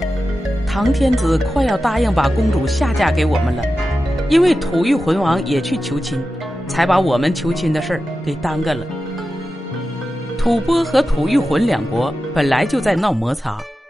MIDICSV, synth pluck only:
0, 0, Header, 1, 2, 480
1, 0, Start_track
1, 0, Key_signature, 6, "major"
1, 0, Tempo, 555556
1, 10, Time_signature, 4, 2, 24, 8
1, 11197, End_track
2, 0, Start_track
2, 0, Title_t, "Synth pluck"
2, 0, Program_c, 0, 84
2, 19, Note_on_c, 0, 75, 109
2, 219, Note_off_c, 0, 75, 0
2, 391, Note_on_c, 0, 73, 77
2, 479, Note_off_c, 0, 73, 0
2, 741, Note_on_c, 0, 75, 79
2, 849, Note_off_c, 0, 75, 0
2, 978, Note_on_c, 0, 75, 86
2, 1087, Note_off_c, 0, 75, 0
2, 1218, Note_on_c, 0, 73, 84
2, 1327, Note_off_c, 0, 73, 0
2, 1458, Note_on_c, 0, 75, 92
2, 1804, Note_off_c, 0, 75, 0
2, 1936, Note_on_c, 0, 73, 97
2, 2138, Note_off_c, 0, 73, 0
2, 2309, Note_on_c, 0, 73, 88
2, 2398, Note_off_c, 0, 73, 0
2, 2657, Note_on_c, 0, 75, 81
2, 2767, Note_off_c, 0, 75, 0
2, 2899, Note_on_c, 0, 77, 79
2, 3008, Note_off_c, 0, 77, 0
2, 3138, Note_on_c, 0, 75, 86
2, 3247, Note_off_c, 0, 75, 0
2, 3618, Note_on_c, 0, 70, 73
2, 3727, Note_off_c, 0, 70, 0
2, 11197, End_track
0, 0, End_of_file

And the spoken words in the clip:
：“唐天子快要答应把公主下嫁给我们了，因为吐谷浑王也去求亲，才把我们求亲的事儿给耽搁了。”吐蕃和吐谷浑两国本来就在闹摩擦，